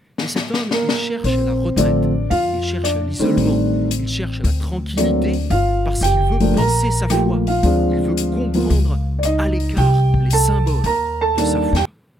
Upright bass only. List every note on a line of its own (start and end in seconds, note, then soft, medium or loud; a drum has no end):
1.24 1.73 A#1 medium
1.76 2.26 A1 medium
2.31 3.16 F2 medium
3.19 muted upright bass stroke soft
3.37 4.40 A1 medium
4.44 5.46 D2 medium
5.50 6.00 G1 medium
6.01 6.52 F#1 medium
6.57 7.59 A#1 medium
7.63 8.66 D2 medium
8.70 9.73 C#2 medium
9.77 10.79 C2 medium
10.84 11.69 D#2 medium
11.72 11.85 E2 medium